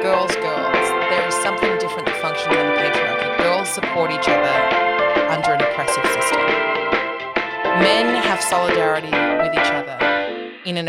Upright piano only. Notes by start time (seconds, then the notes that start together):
Already playing: A4
0.13 C5
0.30 A4
0.56 F3 C4 E5
0.74 C5
2.49 B4
2.76 A3 B3 F4
2.94 B4
3.82 F3 C4 E5
4.30 D5
4.55 E5
4.72 F5
4.99 D5
5.16 D5
5.43 F5
5.60 D5
5.88 C5
6.30 E3 A#3 D4 A#4
6.47 A4
6.75 A#4
7.64 G3 A3 E4 C5
7.80 D5
8.25 E5
9.11 A3 B3 F4
9.30 D#5
9.39 E5
10.00 D5
10.27 A3 B3 F4